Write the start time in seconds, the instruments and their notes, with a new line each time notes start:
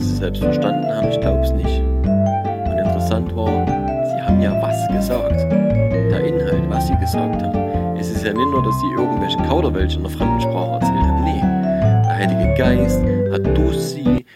Already playing: nylon-string guitar G2 F3 B3 D4
0.01 upright bass G1
0.41 upright bass D2, nylon-string guitar D3 F3 B3 D4, vibraphone D5
0.62 vibraphone F5
0.83 vibraphone E5
1.02 upright bass B1, nylon-string guitar A3 E4 G4, vibraphone D5
1.22 upright bass C2, nylon-string guitar C3, vibraphone E5
1.63 upright bass C2, nylon-string guitar A3 E4 G4
2.04 upright bass G2, nylon-string guitar G2, vibraphone E5
2.26 vibraphone G5
2.44 nylon-string guitar A3 E4 G4, vibraphone F5
2.66 upright bass E2, vibraphone E5
2.85 upright bass F2, nylon-string guitar F3 A3 D4 G4, vibraphone F5
3.26 upright bass F2
3.46 nylon-string guitar A3 D4 G4, vibraphone F#5
3.67 upright bass C2, nylon-string guitar C3 A3 D4 G4, vibraphone G5
3.88 vibraphone E5
4.10 vibraphone F5
4.28 upright bass F2, nylon-string guitar G3 C#4 F4, vibraphone D#5
4.48 upright bass A1, nylon-string guitar A2, vibraphone E5
4.71 vibraphone F5
4.89 upright bass A1, nylon-string guitar G3 C#4 F4, vibraphone D#5
5.12 vibraphone D5
5.30 upright bass E2, nylon-string guitar E3
5.34 vibraphone C#5
5.50 nylon-string guitar G3 A#3 C#4, vibraphone D5
5.70 upright bass A1
5.75 vibraphone C#5
5.90 upright bass A1, nylon-string guitar F3 C4 E4, vibraphone A#4
6.11 upright bass D2, nylon-string guitar D3, vibraphone B4
6.51 upright bass D2, nylon-string guitar F3 C4 E4
6.74 vibraphone G5
6.92 upright bass E2, nylon-string guitar A2
7.13 nylon-string guitar A#3 D#4 G#4
7.33 upright bass F#2, vibraphone F5
7.54 upright bass F#2, nylon-string guitar A3 D4 G4
7.74 upright bass F2, nylon-string guitar F3
8.15 upright bass F2, nylon-string guitar A3 D4 G4
8.36 vibraphone C6
8.55 upright bass C2, nylon-string guitar C3
8.97 nylon-string guitar A3 D4 G4, vibraphone A5
9.16 upright bass F2
9.38 upright bass D#2, nylon-string guitar D#3 C#4 F4 G4
9.79 upright bass D#2
10.19 upright bass A#1, nylon-string guitar A#2 C#4 F4 G4, vibraphone A#5
10.42 vibraphone C#5
10.62 vibraphone F5
10.80 upright bass D#2, nylon-string guitar F#3 C4 E4, vibraphone A#5
11.01 upright bass D2, nylon-string guitar D3, vibraphone A5
11.22 vibraphone G5
11.41 upright bass D2, nylon-string guitar F#3 C4 E4, vibraphone F#5
11.64 vibraphone E5
11.82 upright bass A1, nylon-string guitar A2, vibraphone F#5
12.04 vibraphone G5
12.22 nylon-string guitar F#3 C4 E4, vibraphone E5
12.42 upright bass D2, vibraphone C#5
12.63 upright bass G1, nylon-string guitar G2 F3 B3 D4, vibraphone D5
12.85 vibraphone C5
13.03 upright bass G2, vibraphone B4
13.26 vibraphone G4
13.44 upright bass C2, nylon-string guitar C3 E3 A3 D4
14.05 upright bass C2, nylon-string guitar E3 B3 D4